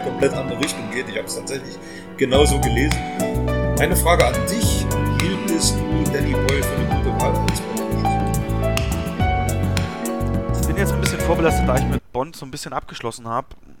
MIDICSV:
0, 0, Header, 1, 6, 480
1, 0, Start_track
1, 0, Key_signature, 2, "minor"
1, 0, Tempo, 571429
1, 47, Time_signature, 4, 2, 24, 8
1, 10072, End_track
2, 0, Start_track
2, 0, Title_t, "Grand piano"
2, 0, Program_c, 0, 0
2, 0, Note_on_c, 0, 78, 101
2, 249, Note_off_c, 0, 78, 0
2, 275, Note_on_c, 0, 76, 89
2, 968, Note_off_c, 0, 76, 0
2, 1964, Note_on_c, 0, 78, 97
2, 2203, Note_on_c, 0, 79, 94
2, 2213, Note_off_c, 0, 78, 0
2, 2428, Note_off_c, 0, 79, 0
2, 2446, Note_on_c, 0, 78, 89
2, 2685, Note_on_c, 0, 76, 92
2, 2694, Note_off_c, 0, 78, 0
2, 2739, Note_off_c, 0, 76, 0
2, 2920, Note_on_c, 0, 74, 104
2, 3567, Note_off_c, 0, 74, 0
2, 3580, Note_on_c, 0, 74, 73
2, 3641, Note_on_c, 0, 73, 107
2, 3643, Note_off_c, 0, 74, 0
2, 4125, Note_on_c, 0, 71, 96
2, 4139, Note_off_c, 0, 73, 0
2, 5308, Note_off_c, 0, 71, 0
2, 5321, Note_on_c, 0, 71, 94
2, 5561, Note_on_c, 0, 74, 98
2, 5571, Note_off_c, 0, 71, 0
2, 5804, Note_on_c, 0, 79, 104
2, 5811, Note_off_c, 0, 74, 0
2, 6040, Note_on_c, 0, 81, 99
2, 6053, Note_off_c, 0, 79, 0
2, 6490, Note_off_c, 0, 81, 0
2, 6761, Note_on_c, 0, 79, 120
2, 7242, Note_on_c, 0, 76, 91
2, 7258, Note_off_c, 0, 79, 0
2, 7728, Note_on_c, 0, 78, 107
2, 7739, Note_off_c, 0, 76, 0
2, 7968, Note_on_c, 0, 76, 84
2, 7975, Note_off_c, 0, 78, 0
2, 8894, Note_off_c, 0, 76, 0
2, 9102, Note_on_c, 0, 71, 64
2, 9160, Note_on_c, 0, 70, 74
2, 9164, Note_off_c, 0, 71, 0
2, 9386, Note_off_c, 0, 70, 0
2, 9396, Note_on_c, 0, 73, 83
2, 9639, Note_on_c, 0, 78, 95
2, 9649, Note_off_c, 0, 73, 0
2, 9875, Note_on_c, 0, 79, 91
2, 9890, Note_off_c, 0, 78, 0
2, 9930, Note_off_c, 0, 79, 0
2, 10072, End_track
3, 0, Start_track
3, 0, Title_t, "Synth keys"
3, 0, Program_c, 1, 88
3, 0, Control_c, 1, 64, 127
3, 22, Note_on_c, 1, 54, 70
3, 39, Note_on_c, 1, 61, 60
3, 56, Control_c, 1, 64, 0
3, 57, Note_on_c, 1, 64, 66
3, 76, Note_on_c, 1, 70, 76
3, 196, Control_c, 1, 64, 127
3, 1926, Note_off_c, 1, 54, 0
3, 1935, Note_off_c, 1, 61, 0
3, 1940, Note_on_c, 1, 54, 69
3, 1944, Note_off_c, 1, 64, 0
3, 1953, Note_off_c, 1, 70, 0
3, 1958, Note_on_c, 1, 59, 64
3, 1976, Note_on_c, 1, 62, 69
3, 1978, Control_c, 1, 64, 0
3, 1997, Note_on_c, 1, 69, 81
3, 2125, Control_c, 1, 64, 127
3, 2645, Note_off_c, 1, 54, 0
3, 2654, Note_off_c, 1, 59, 0
3, 2661, Note_on_c, 1, 54, 91
3, 2663, Note_off_c, 1, 62, 0
3, 2674, Note_off_c, 1, 69, 0
3, 2679, Note_on_c, 1, 59, 85
3, 2697, Note_on_c, 1, 62, 86
3, 2716, Note_on_c, 1, 69, 108
3, 3846, Note_off_c, 1, 54, 0
3, 3855, Note_off_c, 1, 59, 0
3, 3864, Note_off_c, 1, 62, 0
3, 3865, Note_on_c, 1, 55, 75
3, 3873, Note_off_c, 1, 69, 0
3, 3882, Note_on_c, 1, 62, 72
3, 3897, Control_c, 1, 64, 0
3, 3902, Note_on_c, 1, 66, 72
3, 3918, Note_on_c, 1, 71, 86
3, 4027, Control_c, 1, 64, 127
3, 4568, Note_off_c, 1, 55, 0
3, 4576, Note_off_c, 1, 62, 0
3, 4581, Note_on_c, 1, 55, 92
3, 4586, Note_off_c, 1, 66, 0
3, 4594, Note_off_c, 1, 71, 0
3, 4601, Note_on_c, 1, 62, 87
3, 4619, Note_on_c, 1, 66, 87
3, 4638, Note_on_c, 1, 71, 105
3, 5766, Note_off_c, 1, 55, 0
3, 5776, Note_off_c, 1, 62, 0
3, 5783, Note_on_c, 1, 57, 73
3, 5785, Note_off_c, 1, 66, 0
3, 5794, Note_off_c, 1, 71, 0
3, 5800, Note_on_c, 1, 64, 67
3, 5819, Control_c, 1, 64, 0
3, 5819, Note_on_c, 1, 67, 68
3, 5837, Note_on_c, 1, 73, 82
3, 5961, Control_c, 1, 64, 127
3, 6486, Note_off_c, 1, 57, 0
3, 6495, Note_off_c, 1, 64, 0
3, 6496, Note_on_c, 1, 57, 99
3, 6505, Note_off_c, 1, 67, 0
3, 6514, Note_off_c, 1, 73, 0
3, 6515, Note_on_c, 1, 64, 90
3, 6532, Note_on_c, 1, 67, 86
3, 6551, Note_on_c, 1, 73, 115
3, 7683, Note_off_c, 1, 57, 0
3, 7693, Note_off_c, 1, 64, 0
3, 7698, Note_on_c, 1, 58, 78
3, 7701, Note_off_c, 1, 67, 0
3, 7711, Note_off_c, 1, 73, 0
3, 7717, Note_on_c, 1, 64, 66
3, 7734, Note_on_c, 1, 66, 69
3, 7737, Control_c, 1, 64, 0
3, 7752, Note_on_c, 1, 73, 77
3, 7877, Control_c, 1, 64, 127
3, 8404, Note_off_c, 1, 58, 0
3, 8414, Note_off_c, 1, 64, 0
3, 8421, Note_on_c, 1, 58, 100
3, 8422, Note_off_c, 1, 66, 0
3, 8431, Note_off_c, 1, 73, 0
3, 8440, Note_on_c, 1, 64, 88
3, 8457, Note_on_c, 1, 66, 85
3, 8477, Note_on_c, 1, 73, 108
3, 9371, Note_off_c, 1, 58, 0
3, 9380, Note_off_c, 1, 64, 0
3, 9389, Note_off_c, 1, 66, 0
3, 9394, Note_on_c, 1, 58, 76
3, 9398, Note_off_c, 1, 73, 0
3, 9403, Note_on_c, 1, 64, 71
3, 9414, Note_on_c, 1, 66, 74
3, 9421, Note_on_c, 1, 70, 88
3, 9612, Note_off_c, 1, 58, 0
3, 9617, Note_off_c, 1, 64, 0
3, 9621, Note_on_c, 1, 54, 75
3, 9622, Note_off_c, 1, 66, 0
3, 9626, Note_off_c, 1, 70, 0
3, 9639, Note_on_c, 1, 59, 65
3, 9656, Note_on_c, 1, 62, 64
3, 9659, Control_c, 1, 64, 0
3, 9673, Note_on_c, 1, 69, 87
3, 9805, Control_c, 1, 64, 127
3, 10072, Note_off_c, 1, 54, 0
3, 10072, Note_off_c, 1, 59, 0
3, 10072, Note_off_c, 1, 62, 0
3, 10072, Note_off_c, 1, 69, 0
3, 10072, End_track
4, 0, Start_track
4, 0, Title_t, "Ambient pad"
4, 0, Program_c, 2, 92
4, 0, Note_on_c, 2, 61, 63
4, 975, Note_off_c, 2, 61, 0
4, 1969, Note_on_c, 2, 59, 73
4, 1972, Note_on_c, 2, 62, 85
4, 1973, Note_on_c, 2, 57, 79
4, 3869, Note_off_c, 2, 59, 0
4, 3871, Note_off_c, 2, 57, 0
4, 3886, Note_on_c, 2, 71, 90
4, 3887, Note_on_c, 2, 55, 75
4, 3888, Note_on_c, 2, 69, 70
4, 3889, Note_on_c, 2, 66, 72
4, 5776, Note_off_c, 2, 62, 0
4, 5788, Note_off_c, 2, 55, 0
4, 5788, Note_off_c, 2, 71, 0
4, 5789, Note_off_c, 2, 66, 0
4, 5789, Note_off_c, 2, 69, 0
4, 5808, Note_on_c, 2, 61, 71
4, 5809, Note_on_c, 2, 57, 79
4, 5813, Note_on_c, 2, 67, 81
4, 7708, Note_off_c, 2, 61, 0
4, 7709, Note_off_c, 2, 57, 0
4, 7711, Note_off_c, 2, 67, 0
4, 7730, Note_on_c, 2, 58, 73
4, 7732, Note_on_c, 2, 64, 83
4, 7734, Note_on_c, 2, 54, 80
4, 9630, Note_off_c, 2, 58, 0
4, 9630, Note_off_c, 2, 64, 0
4, 9631, Note_off_c, 2, 54, 0
4, 9649, Note_on_c, 2, 59, 75
4, 9651, Note_on_c, 2, 62, 85
4, 9652, Note_on_c, 2, 57, 78
4, 10072, Note_off_c, 2, 57, 0
4, 10072, Note_off_c, 2, 59, 0
4, 10072, Note_off_c, 2, 62, 0
4, 10072, End_track
5, 0, Start_track
5, 0, Title_t, "Fingered electric bass"
5, 0, Program_c, 3, 33
5, 1967, Note_on_c, 3, 35, 99
5, 2492, Note_off_c, 3, 35, 0
5, 2809, Note_on_c, 3, 35, 83
5, 3212, Note_off_c, 3, 35, 0
5, 3291, Note_on_c, 3, 35, 84
5, 3650, Note_off_c, 3, 35, 0
5, 3650, Note_on_c, 3, 30, 70
5, 3722, Note_off_c, 3, 30, 0
5, 3888, Note_on_c, 3, 31, 106
5, 4412, Note_off_c, 3, 31, 0
5, 4729, Note_on_c, 3, 31, 85
5, 4873, Note_off_c, 3, 31, 0
5, 4971, Note_on_c, 3, 35, 94
5, 5041, Note_off_c, 3, 35, 0
5, 5209, Note_on_c, 3, 31, 98
5, 5612, Note_off_c, 3, 31, 0
5, 5691, Note_on_c, 3, 38, 90
5, 5762, Note_off_c, 3, 38, 0
5, 5807, Note_on_c, 3, 33, 103
5, 6332, Note_off_c, 3, 33, 0
5, 6649, Note_on_c, 3, 33, 86
5, 7052, Note_off_c, 3, 33, 0
5, 7126, Note_on_c, 3, 33, 81
5, 7485, Note_off_c, 3, 33, 0
5, 7485, Note_on_c, 3, 40, 76
5, 7559, Note_off_c, 3, 40, 0
5, 7725, Note_on_c, 3, 30, 107
5, 8250, Note_off_c, 3, 30, 0
5, 8570, Note_on_c, 3, 30, 83
5, 8713, Note_off_c, 3, 30, 0
5, 8809, Note_on_c, 3, 34, 90
5, 8925, Note_off_c, 3, 34, 0
5, 8925, Note_on_c, 3, 37, 96
5, 9000, Note_off_c, 3, 37, 0
5, 9049, Note_on_c, 3, 37, 81
5, 9572, Note_off_c, 3, 37, 0
5, 9646, Note_on_c, 3, 35, 103
5, 10072, Note_off_c, 3, 35, 0
5, 10072, End_track
6, 0, Start_track
6, 0, Title_t, "Drums"
6, 50, Note_on_c, 9, 69, 35
6, 134, Note_off_c, 9, 69, 0
6, 170, Note_on_c, 9, 63, 84
6, 172, Note_on_c, 9, 69, 20
6, 254, Note_off_c, 9, 63, 0
6, 256, Note_off_c, 9, 69, 0
6, 287, Note_on_c, 9, 64, 74
6, 290, Note_on_c, 9, 69, 66
6, 371, Note_off_c, 9, 64, 0
6, 374, Note_off_c, 9, 69, 0
6, 408, Note_on_c, 9, 64, 71
6, 411, Note_on_c, 9, 69, 28
6, 492, Note_off_c, 9, 64, 0
6, 495, Note_off_c, 9, 69, 0
6, 530, Note_on_c, 9, 26, 66
6, 532, Note_on_c, 9, 69, 38
6, 614, Note_off_c, 9, 26, 0
6, 616, Note_off_c, 9, 69, 0
6, 652, Note_on_c, 9, 69, 18
6, 736, Note_off_c, 9, 69, 0
6, 772, Note_on_c, 9, 69, 68
6, 856, Note_off_c, 9, 69, 0
6, 893, Note_on_c, 9, 69, 30
6, 977, Note_off_c, 9, 69, 0
6, 1967, Note_on_c, 9, 36, 119
6, 1971, Note_on_c, 9, 69, 31
6, 2051, Note_off_c, 9, 36, 0
6, 2055, Note_off_c, 9, 69, 0
6, 2091, Note_on_c, 9, 64, 76
6, 2175, Note_off_c, 9, 64, 0
6, 2208, Note_on_c, 9, 42, 88
6, 2209, Note_on_c, 9, 64, 79
6, 2211, Note_on_c, 9, 69, 75
6, 2292, Note_off_c, 9, 42, 0
6, 2293, Note_off_c, 9, 64, 0
6, 2295, Note_off_c, 9, 69, 0
6, 2332, Note_on_c, 9, 69, 44
6, 2416, Note_off_c, 9, 69, 0
6, 2447, Note_on_c, 9, 63, 93
6, 2448, Note_on_c, 9, 26, 79
6, 2451, Note_on_c, 9, 69, 31
6, 2531, Note_off_c, 9, 63, 0
6, 2532, Note_off_c, 9, 26, 0
6, 2535, Note_off_c, 9, 69, 0
6, 2685, Note_on_c, 9, 42, 94
6, 2685, Note_on_c, 9, 64, 79
6, 2688, Note_on_c, 9, 69, 81
6, 2769, Note_off_c, 9, 42, 0
6, 2769, Note_off_c, 9, 64, 0
6, 2772, Note_off_c, 9, 69, 0
6, 2811, Note_on_c, 9, 69, 43
6, 2895, Note_off_c, 9, 69, 0
6, 2931, Note_on_c, 9, 69, 32
6, 3015, Note_off_c, 9, 69, 0
6, 3054, Note_on_c, 9, 63, 67
6, 3138, Note_off_c, 9, 63, 0
6, 3162, Note_on_c, 9, 64, 85
6, 3169, Note_on_c, 9, 42, 98
6, 3172, Note_on_c, 9, 69, 82
6, 3246, Note_off_c, 9, 64, 0
6, 3253, Note_off_c, 9, 42, 0
6, 3256, Note_off_c, 9, 69, 0
6, 3291, Note_on_c, 9, 64, 75
6, 3293, Note_on_c, 9, 69, 46
6, 3375, Note_off_c, 9, 64, 0
6, 3377, Note_off_c, 9, 69, 0
6, 3412, Note_on_c, 9, 69, 33
6, 3496, Note_off_c, 9, 69, 0
6, 3525, Note_on_c, 9, 64, 87
6, 3529, Note_on_c, 9, 36, 100
6, 3530, Note_on_c, 9, 26, 81
6, 3609, Note_off_c, 9, 64, 0
6, 3613, Note_off_c, 9, 36, 0
6, 3614, Note_off_c, 9, 26, 0
6, 3648, Note_on_c, 9, 42, 85
6, 3650, Note_on_c, 9, 69, 75
6, 3732, Note_off_c, 9, 42, 0
6, 3734, Note_off_c, 9, 69, 0
6, 3763, Note_on_c, 9, 63, 78
6, 3771, Note_on_c, 9, 69, 45
6, 3847, Note_off_c, 9, 63, 0
6, 3855, Note_off_c, 9, 69, 0
6, 3887, Note_on_c, 9, 64, 72
6, 3888, Note_on_c, 9, 36, 126
6, 3889, Note_on_c, 9, 69, 32
6, 3971, Note_off_c, 9, 64, 0
6, 3972, Note_off_c, 9, 36, 0
6, 3973, Note_off_c, 9, 69, 0
6, 4125, Note_on_c, 9, 42, 83
6, 4127, Note_on_c, 9, 69, 76
6, 4129, Note_on_c, 9, 64, 79
6, 4209, Note_off_c, 9, 42, 0
6, 4211, Note_off_c, 9, 69, 0
6, 4213, Note_off_c, 9, 64, 0
6, 4248, Note_on_c, 9, 69, 45
6, 4332, Note_off_c, 9, 69, 0
6, 4365, Note_on_c, 9, 26, 76
6, 4368, Note_on_c, 9, 69, 34
6, 4376, Note_on_c, 9, 63, 101
6, 4449, Note_off_c, 9, 26, 0
6, 4452, Note_off_c, 9, 69, 0
6, 4460, Note_off_c, 9, 63, 0
6, 4486, Note_on_c, 9, 64, 74
6, 4570, Note_off_c, 9, 64, 0
6, 4605, Note_on_c, 9, 42, 94
6, 4608, Note_on_c, 9, 69, 80
6, 4689, Note_off_c, 9, 42, 0
6, 4692, Note_off_c, 9, 69, 0
6, 4730, Note_on_c, 9, 69, 44
6, 4814, Note_off_c, 9, 69, 0
6, 4852, Note_on_c, 9, 69, 35
6, 4936, Note_off_c, 9, 69, 0
6, 4973, Note_on_c, 9, 63, 68
6, 5057, Note_off_c, 9, 63, 0
6, 5088, Note_on_c, 9, 42, 93
6, 5088, Note_on_c, 9, 64, 76
6, 5090, Note_on_c, 9, 69, 83
6, 5091, Note_off_c, 9, 64, 0
6, 5091, Note_on_c, 9, 64, 96
6, 5172, Note_off_c, 9, 42, 0
6, 5174, Note_off_c, 9, 69, 0
6, 5175, Note_off_c, 9, 64, 0
6, 5212, Note_on_c, 9, 69, 46
6, 5296, Note_off_c, 9, 69, 0
6, 5331, Note_on_c, 9, 69, 34
6, 5415, Note_off_c, 9, 69, 0
6, 5449, Note_on_c, 9, 26, 80
6, 5449, Note_on_c, 9, 36, 105
6, 5453, Note_on_c, 9, 64, 97
6, 5533, Note_off_c, 9, 26, 0
6, 5533, Note_off_c, 9, 36, 0
6, 5537, Note_off_c, 9, 64, 0
6, 5566, Note_on_c, 9, 42, 88
6, 5569, Note_on_c, 9, 69, 83
6, 5650, Note_off_c, 9, 42, 0
6, 5653, Note_off_c, 9, 69, 0
6, 5689, Note_on_c, 9, 64, 73
6, 5692, Note_on_c, 9, 69, 42
6, 5693, Note_on_c, 9, 63, 84
6, 5773, Note_off_c, 9, 64, 0
6, 5776, Note_off_c, 9, 69, 0
6, 5777, Note_off_c, 9, 63, 0
6, 5807, Note_on_c, 9, 36, 127
6, 5811, Note_on_c, 9, 69, 32
6, 5891, Note_off_c, 9, 36, 0
6, 5895, Note_off_c, 9, 69, 0
6, 6047, Note_on_c, 9, 42, 85
6, 6050, Note_on_c, 9, 64, 86
6, 6050, Note_on_c, 9, 69, 75
6, 6131, Note_off_c, 9, 42, 0
6, 6134, Note_off_c, 9, 64, 0
6, 6134, Note_off_c, 9, 69, 0
6, 6172, Note_on_c, 9, 69, 49
6, 6256, Note_off_c, 9, 69, 0
6, 6285, Note_on_c, 9, 63, 96
6, 6287, Note_on_c, 9, 26, 74
6, 6287, Note_on_c, 9, 64, 69
6, 6289, Note_on_c, 9, 69, 34
6, 6369, Note_off_c, 9, 63, 0
6, 6371, Note_off_c, 9, 26, 0
6, 6371, Note_off_c, 9, 64, 0
6, 6373, Note_off_c, 9, 69, 0
6, 6527, Note_on_c, 9, 42, 82
6, 6529, Note_on_c, 9, 69, 81
6, 6611, Note_off_c, 9, 42, 0
6, 6613, Note_off_c, 9, 69, 0
6, 6649, Note_on_c, 9, 69, 45
6, 6733, Note_off_c, 9, 69, 0
6, 6768, Note_on_c, 9, 69, 33
6, 6852, Note_off_c, 9, 69, 0
6, 6887, Note_on_c, 9, 63, 66
6, 6887, Note_on_c, 9, 64, 74
6, 6971, Note_off_c, 9, 63, 0
6, 6971, Note_off_c, 9, 64, 0
6, 7006, Note_on_c, 9, 42, 88
6, 7006, Note_on_c, 9, 64, 85
6, 7009, Note_on_c, 9, 69, 85
6, 7090, Note_off_c, 9, 42, 0
6, 7090, Note_off_c, 9, 64, 0
6, 7093, Note_off_c, 9, 69, 0
6, 7134, Note_on_c, 9, 69, 51
6, 7218, Note_off_c, 9, 69, 0
6, 7252, Note_on_c, 9, 69, 36
6, 7336, Note_off_c, 9, 69, 0
6, 7367, Note_on_c, 9, 36, 114
6, 7369, Note_on_c, 9, 64, 92
6, 7370, Note_on_c, 9, 26, 79
6, 7451, Note_off_c, 9, 36, 0
6, 7453, Note_off_c, 9, 64, 0
6, 7454, Note_off_c, 9, 26, 0
6, 7491, Note_on_c, 9, 42, 84
6, 7491, Note_on_c, 9, 64, 74
6, 7494, Note_on_c, 9, 69, 79
6, 7575, Note_off_c, 9, 42, 0
6, 7575, Note_off_c, 9, 64, 0
6, 7578, Note_off_c, 9, 69, 0
6, 7610, Note_on_c, 9, 63, 94
6, 7615, Note_on_c, 9, 69, 44
6, 7694, Note_off_c, 9, 63, 0
6, 7699, Note_off_c, 9, 69, 0
6, 7725, Note_on_c, 9, 36, 127
6, 7735, Note_on_c, 9, 69, 32
6, 7809, Note_off_c, 9, 36, 0
6, 7819, Note_off_c, 9, 69, 0
6, 7962, Note_on_c, 9, 64, 71
6, 7970, Note_on_c, 9, 42, 81
6, 7972, Note_on_c, 9, 69, 78
6, 8046, Note_off_c, 9, 64, 0
6, 8054, Note_off_c, 9, 42, 0
6, 8056, Note_off_c, 9, 69, 0
6, 8091, Note_on_c, 9, 64, 78
6, 8093, Note_on_c, 9, 69, 46
6, 8175, Note_off_c, 9, 64, 0
6, 8177, Note_off_c, 9, 69, 0
6, 8205, Note_on_c, 9, 63, 101
6, 8208, Note_on_c, 9, 26, 73
6, 8211, Note_on_c, 9, 69, 35
6, 8289, Note_off_c, 9, 63, 0
6, 8292, Note_off_c, 9, 26, 0
6, 8295, Note_off_c, 9, 69, 0
6, 8446, Note_on_c, 9, 42, 86
6, 8448, Note_on_c, 9, 69, 74
6, 8530, Note_off_c, 9, 42, 0
6, 8532, Note_off_c, 9, 69, 0
6, 8571, Note_on_c, 9, 69, 44
6, 8655, Note_off_c, 9, 69, 0
6, 8688, Note_on_c, 9, 64, 76
6, 8691, Note_on_c, 9, 69, 32
6, 8772, Note_off_c, 9, 64, 0
6, 8775, Note_off_c, 9, 69, 0
6, 8813, Note_on_c, 9, 63, 74
6, 8897, Note_off_c, 9, 63, 0
6, 8928, Note_on_c, 9, 64, 74
6, 8929, Note_on_c, 9, 42, 87
6, 8931, Note_on_c, 9, 69, 86
6, 9012, Note_off_c, 9, 64, 0
6, 9013, Note_off_c, 9, 42, 0
6, 9015, Note_off_c, 9, 69, 0
6, 9055, Note_on_c, 9, 69, 46
6, 9139, Note_off_c, 9, 69, 0
6, 9172, Note_on_c, 9, 69, 33
6, 9256, Note_off_c, 9, 69, 0
6, 9288, Note_on_c, 9, 36, 114
6, 9289, Note_on_c, 9, 64, 81
6, 9290, Note_off_c, 9, 64, 0
6, 9290, Note_on_c, 9, 26, 80
6, 9290, Note_on_c, 9, 64, 78
6, 9372, Note_off_c, 9, 36, 0
6, 9374, Note_off_c, 9, 26, 0
6, 9374, Note_off_c, 9, 64, 0
6, 9406, Note_on_c, 9, 36, 61
6, 9408, Note_on_c, 9, 42, 80
6, 9411, Note_on_c, 9, 69, 77
6, 9490, Note_off_c, 9, 36, 0
6, 9492, Note_off_c, 9, 42, 0
6, 9495, Note_off_c, 9, 69, 0
6, 9521, Note_on_c, 9, 63, 93
6, 9533, Note_on_c, 9, 69, 48
6, 9605, Note_off_c, 9, 63, 0
6, 9617, Note_off_c, 9, 69, 0
6, 9647, Note_on_c, 9, 36, 124
6, 9652, Note_on_c, 9, 69, 31
6, 9731, Note_off_c, 9, 36, 0
6, 9736, Note_off_c, 9, 69, 0
6, 9771, Note_on_c, 9, 64, 84
6, 9855, Note_off_c, 9, 64, 0
6, 9879, Note_on_c, 9, 64, 75
6, 9888, Note_on_c, 9, 42, 79
6, 9890, Note_on_c, 9, 69, 73
6, 9963, Note_off_c, 9, 64, 0
6, 9972, Note_off_c, 9, 42, 0
6, 9974, Note_off_c, 9, 69, 0
6, 10013, Note_on_c, 9, 69, 43
6, 10072, Note_off_c, 9, 69, 0
6, 10072, End_track
0, 0, End_of_file